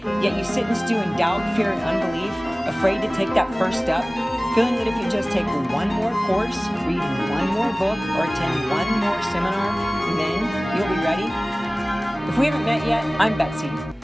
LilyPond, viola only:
\new Staff \with { instrumentName = "Viola" } { \time 4/4 \key f \minor \tempo 4 = 138 aes8 c'8 aes8 c'8 aes8 c'8 aes8 c'8 | e'8 c'8 e'8 c'8 e'8 c'8 e'8 c'8 | bes8 c'8 bes8 c'8 bes8 c'8 bes8 c'8 | aes8 c'8 aes8 c'8 aes8 c'8 aes8 c'8 |
\key des \lydian f'8 ees'8 des'8 des'8 ees'4 f'8 g'8 | f'2 f'4 aes'4 | ees'2 f'2 | ees'2.~ ees'8 r8 | }